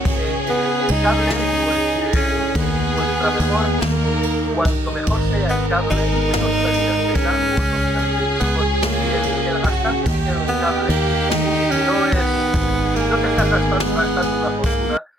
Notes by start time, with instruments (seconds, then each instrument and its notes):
Already playing: steel-string acoustic guitar A#3 C#4 F#4 A#4
0.05 fingered electric bass C#2, steel-string acoustic guitar C#3, violin section G#4, kick, ride
0.27 steel-string acoustic guitar C#4
0.46 tenor saxophone B3, steel-string acoustic guitar G#4, ride
0.88 fingered electric bass C#2, tenor saxophone D#4, steel-string acoustic guitar G#4, ride
1.10 steel-string acoustic guitar C#4
1.30 steel-string acoustic guitar C#3, snare, ride
1.52 steel-string acoustic guitar C#4
1.72 steel-string acoustic guitar G#4, ride
1.95 steel-string acoustic guitar E4
2.13 tenor saxophone C#4, steel-string acoustic guitar G#4, kick, ride
2.37 steel-string acoustic guitar C#4
2.55 fingered electric bass D#2, steel-string acoustic guitar D#3, tenor saxophone B3, violin section G#4, kick, ride
2.78 steel-string acoustic guitar B3
2.97 steel-string acoustic guitar G#4, ride
3.21 steel-string acoustic guitar D#4
3.40 fingered electric bass D#2, steel-string acoustic guitar G#4, ride
3.62 steel-string acoustic guitar B3
3.80 fingered electric bass D#2, steel-string acoustic guitar D#3, tenor saxophone A#3, violin section A#4, snare, ride
4.02 steel-string acoustic guitar D#4
4.23 steel-string acoustic guitar A#4, ride
4.45 steel-string acoustic guitar G4
4.65 steel-string acoustic guitar A#4, kick, ride
4.88 steel-string acoustic guitar D#4
5.07 fingered electric bass G#1, steel-string acoustic guitar G#2, violin section A#4, kick, ride
5.29 steel-string acoustic guitar B3
5.49 tenor saxophone B3, steel-string acoustic guitar G#4, ride
5.71 steel-string acoustic guitar D#4
5.90 fingered electric bass G#1, tenor saxophone D#4, steel-string acoustic guitar G#4, ride
6.12 steel-string acoustic guitar B3
6.33 steel-string acoustic guitar G#2, snare, ride
6.55 steel-string acoustic guitar B3
6.74 steel-string acoustic guitar G#4, ride
6.97 steel-string acoustic guitar D#4
7.14 tenor saxophone C#4, steel-string acoustic guitar G#4, kick, ride
7.37 steel-string acoustic guitar B3
7.50 violin section G4
7.57 fingered electric bass C#2, steel-string acoustic guitar C#3, violin section G#4, kick, ride
7.78 steel-string acoustic guitar C#4
7.98 steel-string acoustic guitar G#4, ride
8.19 steel-string acoustic guitar F4
8.39 fingered electric bass C#2, tenor saxophone B3, steel-string acoustic guitar G#4, ride
8.60 steel-string acoustic guitar C#4
8.82 steel-string acoustic guitar C#3, tenor saxophone A#3, snare, ride
9.03 steel-string acoustic guitar C#4
9.23 steel-string acoustic guitar G#4, ride
9.64 violin section F#4, steel-string acoustic guitar G#4, kick, ride
9.87 steel-string acoustic guitar C#4
10.06 fingered electric bass D#2, steel-string acoustic guitar D#3, violin section G4, kick, ride
10.26 steel-string acoustic guitar D#4
10.47 tenor saxophone B3, steel-string acoustic guitar A#4, ride
10.68 steel-string acoustic guitar G4
10.89 fingered electric bass D#2, tenor saxophone A#3, steel-string acoustic guitar A#4, ride
11.10 steel-string acoustic guitar D#4
11.30 steel-string acoustic guitar D#3, tenor saxophone D#4, snare, ride
11.51 steel-string acoustic guitar D#4
11.70 tenor saxophone C#4, steel-string acoustic guitar A#4, ride
11.93 steel-string acoustic guitar G4
12.12 tenor saxophone B3, steel-string acoustic guitar A#4, kick, ride
12.34 steel-string acoustic guitar D#4
12.53 fingered electric bass G#1, steel-string acoustic guitar G#2, violin section G#4, kick, ride
12.95 tenor saxophone A#3, steel-string acoustic guitar G#4, ride
13.18 steel-string acoustic guitar D#4
13.38 fingered electric bass G#1, steel-string acoustic guitar G#4, ride
13.59 steel-string acoustic guitar B3
13.80 steel-string acoustic guitar G#2, tenor saxophone B3, snare, ride
14.01 steel-string acoustic guitar B3
14.22 steel-string acoustic guitar G#4, ride
14.43 steel-string acoustic guitar D#4
14.63 tenor saxophone A#3, steel-string acoustic guitar G#4, kick, ride
14.85 steel-string acoustic guitar B3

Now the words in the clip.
Eh, eh, el cable, pues eh, contra mejor, cuanto mejor sea el cable, menos pérdidas tenga, pues lógicamente mucho mejor. Y el, gastarte dinero en cable no es, no te estás gastando una fortuna,